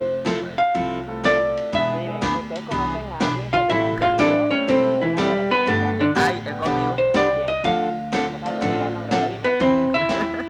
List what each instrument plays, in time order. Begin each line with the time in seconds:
Already playing: upright bass F1, hollow-body jazz guitar C5
0.25 steel-string acoustic guitar F3 C4 E4 A4, kick, snare, hi-hat pedal, ride
0.58 hollow-body jazz guitar F5
0.74 upright bass C2, steel-string acoustic guitar F3 C4 E4 A4, kick, ride
1.07 upright piano A3 C4 E4 F4 A4
1.24 steel-string acoustic guitar F3 C4 E4 A4, hollow-body jazz guitar D5, kick, snare, hi-hat pedal, ride
1.57 ride
1.72 upright bass E1, steel-string acoustic guitar E3 B3 D4 G#4, hollow-body jazz guitar E5, kick, ride
2.05 upright piano G#3 B3 D4 E4 G#4
2.21 upright bass D2, steel-string acoustic guitar E3 B3 D4 G#4, kick, snare, hi-hat pedal, ride
2.55 ride
2.71 upright bass C2, steel-string acoustic guitar E3 B3 D4 G#4, kick, ride
3.20 upright bass B1, steel-string acoustic guitar E3 B3 D4 G#4, kick, snare, hi-hat pedal, ride
3.53 hollow-body jazz guitar F4 F5, kick, ride
3.69 upright bass A1, steel-string acoustic guitar E3 G3 C4 E4 A4, hollow-body jazz guitar E4 E5, kick, ride
4.02 hollow-body jazz guitar F4 F5
4.18 steel-string acoustic guitar E3 G3 C4 E4 A4, hollow-body jazz guitar D4 D5, kick, snare, hi-hat pedal, ride
4.51 upright piano G3 A3 C4 E4 G4, hollow-body jazz guitar C#4 C#5
4.67 upright bass E1, steel-string acoustic guitar E3 G3 C4 E4 A4, hollow-body jazz guitar C4 C5, kick, ride
5.01 hollow-body jazz guitar E3 E4
5.17 steel-string acoustic guitar E3 G3 C4 E4 A4, hollow-body jazz guitar G3 G4, kick, snare, hi-hat pedal, ride
5.51 hollow-body jazz guitar B3 B4
5.66 upright bass G1, steel-string acoustic guitar D3 G3 B3 D4 G4, hollow-body jazz guitar A3 A4, kick, ride
6.00 hollow-body jazz guitar D3 D4
6.15 upright bass A1, steel-string acoustic guitar D3 G3 B3 D4 G4, kick, snare, hi-hat pedal, ride
6.48 upright piano D3 G3 B3 D4 G4
6.65 upright bass B1, steel-string acoustic guitar D3 G3 B3 D4 G4, kick, ride
6.98 hollow-body jazz guitar C5
7.14 upright bass C2, steel-string acoustic guitar D3 G3 B3 D4 G4, hollow-body jazz guitar D5, kick, snare, hi-hat pedal, ride
7.48 hollow-body jazz guitar D#5, ride
7.64 upright bass D2, steel-string acoustic guitar D3 F3 C4 D4 A4, hollow-body jazz guitar F5, kick, ride
8.12 steel-string acoustic guitar D3 F3 C4 D4 A4, kick, snare, hi-hat pedal, ride
8.45 upright piano F3 A3 C4 D4 F4, ride
8.61 upright bass A1, steel-string acoustic guitar D3 F3 C4 D4 A4, kick, ride
9.11 steel-string acoustic guitar D3 F3 C4 D4 A4, kick, snare, hi-hat pedal, ride
9.44 hollow-body jazz guitar B3 B4, ride
9.60 upright bass E2, steel-string acoustic guitar E3 G3 C4 E4 B4, hollow-body jazz guitar C4 C5, kick, ride
9.94 hollow-body jazz guitar E4 E5
10.09 steel-string acoustic guitar E3 G3 C4 E4 B4, kick, snare, hi-hat pedal, ride